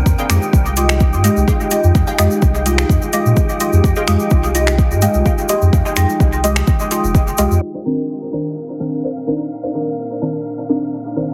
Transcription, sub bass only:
X:1
M:4/4
L:1/16
Q:1/4=127
K:Cm
V:1 name="Sub bass" clef=bass
F,, z F,, z C,,4- C,, A,, z C,, z3 F,, | F,, z F,, z C,,4 F,, z2 B,, z3 F,, | F,, z F,, z C,,4- C,, A,, z C,, z3 F,, | F,, z F,, z C,,4 z3 F,,,3 C,, F,, |
z16 | z16 |]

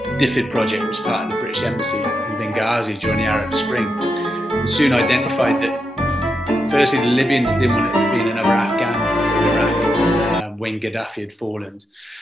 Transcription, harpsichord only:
X:1
M:3/4
L:1/16
Q:1/4=121
K:F#m
V:1 name="Harpsichord"
B4 A2 G2 F2 A2 | B2 c2 d6 z2 | c4 A2 G2 ^E2 G2 | A2 B2 c6 z2 |
[K:Dm] d2 e2 f2 g2 f2 f2 | e2 d2 e2 f2 g2 e2 | d4 c2 B A F3 E |]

